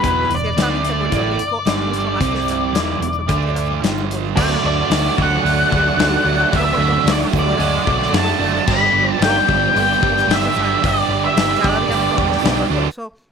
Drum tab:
CC |----------------|----------------|x---------------|----------------|
HH |x-x-x-x-x-x-x-x-|x-x-x-x-x-x-x-x-|----o---o---o---|o---o---o---o---|
SD |----o-------o---|-o--o-------o---|----o-------o---|----o------oo---|
BD |o-------o-------|o-------o-------|o-----o---o-----|o-----o---o-----|

CC |x---------------|----------------|
HH |----o---o---o---|o---o---o---o---|
SD |----o------oo---|----o------oo---|
BD |o-----o---o-----|o-----o---o-----|